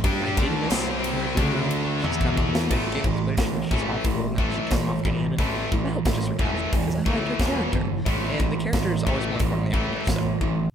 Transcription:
<<
  \new Staff \with { instrumentName = "Distorted electric guitar" } { \time 4/4 \key a \minor \tempo 4 = 90 <g d' g'>8 <d a d'>8 <c g c'>4 <d a d'>4 <e b e'>4 | r1 | r1 | r1 | }
  \new Staff \with { instrumentName = "Distorted electric guitar" } { \clef bass \time 4/4 \key a \minor <g d' g'>8 <d a d'>8 <c g c'>4 <d a d'>4 <e b e'>4 | <a, e a>8 <a, e>8 <a, e>8 <a, e a>8 <a, e>8 <a, e a>8 <a, e>8 <a, e>8 | <a, e a>8 <a, e>8 <a, e>8 <a, e a>8 <a, e>8 <a, e a>8 <e, b, e>8 <e, b,>8 | <a, e a>8 <a, e>8 <a, e>8 <a, e a>8 <a, e>8 <a, e a>8 <a, e>8 <a, e>8 | }
  \new Staff \with { instrumentName = "Distorted electric guitar" } { \clef bass \time 4/4 \key a \minor <g d' g'>8 <d a d'>8 <c g c'>4 <d a d'>4 <e b e'>4 | <a, e a>8 <a, e>8 <a, e>8 <a, e a>8 <a, e>8 <a, e a>8 <a, e>8 <a, e>8 | <a, e a>8 <a, e>8 <a, e>8 <a, e a>8 <a, e>8 <a, e a>8 <e, b, e>8 <e, b,>8 | <a, e a>8 <a, e>8 <a, e>8 <a, e a>8 <a, e>8 <a, e a>8 <a, e>8 <a, e>8 | }
  \new Staff \with { instrumentName = "Picked electric bass" } { \clef bass \time 4/4 \key a \minor g,8 d,8 c,4 d,4 e,4 | a,,8 a,,8 a,,8 a,,8 a,,4 a,,8 a,,8 | a,,8 a,,8 a,,8 e,,8 e,,8 d,8 e,,8 g,,8 | a,,8 a,,8 a,,8 a,,8 a,,4 a,,8 a,,8 | }
  \new DrumStaff \with { instrumentName = "Drums" } \drummode { \time 4/4 <bd cymr>8 <bd cymr>8 <cymr sn>8 cymr8 <bd cymr>8 cymr8 tommh16 bd16 bd16 sn16 | <cymc bd>8 bd8 <hho bd sn>8 bd8 <hho bd>8 bd8 <hho bd sn>8 bd8 | <hho bd>8 bd8 <hho bd sn>8 bd8 <hho bd>8 bd8 <hho bd sn>8 bd8 | <hho bd>8 bd8 <hho bd sn>8 bd8 <hho bd>8 bd8 <hho bd sn>8 bd8 | }
>>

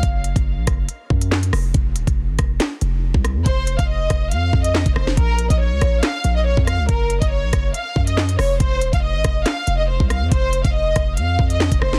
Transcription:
<<
  \new Staff \with { instrumentName = "Violin section" } { \time 4/4 \key ges \lydian \tempo 4 = 140 r1 | r1 | c''8. f''16 ees''4 f''8. ees''8. c''8 | bes'8. ees''16 des''4 f''8. ees''16 des''8 f''8 |
bes'8. ees''16 des''4 f''8. ees''8. des''8 | c''8. f''16 ees''4 f''8. ees''16 c''8 f''8 | c''8. f''16 ees''4 f''8. ees''8. c''8 | }
  \new Staff \with { instrumentName = "808-style bass" } { \clef bass \time 4/4 \key ges \lydian ges,,8. ges,,8 bes,,16 ges,,8 r8 ges,4 f,,8 | f,,8 ees,,16 f,,8 aes,,16 f,,8 r8 f,,8. c,8 f,16 | f,,8. f,,8. f,,8 f,8 f,8. f,,16 f,,8 | bes,,8. bes,,8 des,16 bes,,8 r8 bes,,8. f,8 des,16 |
ges,,8. ges,,8 bes,,16 ges,,8 r8 ges,4 f,,8 | f,,8 ees,,16 f,,8 aes,,16 f,,8 r8 f,,8. c,8 f,16 | f,,8. f,,8. f,,8 f,8 f,8. f,,16 f,,8 | }
  \new DrumStaff \with { instrumentName = "Drums" } \drummode { \time 4/4 <hh bd>8 hh16 <hh bd>16 r8 <hh bd ss>8 hh8 bd16 hh16 <hc sn>16 hh16 <hho ss>8 | <hh bd>8 hh16 <hh bd>16 r8 <hh bd ss>8 <hc hh sn>8 hh8 r16 bd16 <hh ss>8 | <hh bd>8 hh16 <hh bd>16 r8 <hh bd ss>8 hh8 bd16 hh16 <hc sn>16 <hh bd>16 ss16 sn16 | <hh bd>8 hh16 <hh bd>16 r8 <hh bd ss>8 <hc hh sn>8 hh8 r16 bd16 <hh ss>8 |
<hh bd>8 hh16 <hh bd>16 r8 <hh bd ss>8 hh8 bd16 hh16 <hc sn>16 hh16 <hho ss>8 | <hh bd>8 hh16 <hh bd>16 r8 <hh bd ss>8 <hc hh sn>8 hh8 r16 bd16 <hh ss>8 | <hh bd>8 hh16 <hh bd>16 r8 <hh bd ss>8 hh8 bd16 hh16 <hc sn>16 <hh bd>16 ss16 sn16 | }
>>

